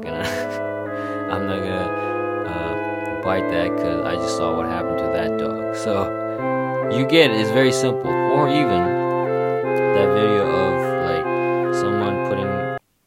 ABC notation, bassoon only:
X:1
M:4/4
L:1/8
Q:1/4=75
K:Am
V:1 name="Bassoon" clef=bass
^G,,8 | A,,8 | [K:Flyd] C,2 C,2 C,2 C,2 | C,2 C,2 C,2 C,2 |]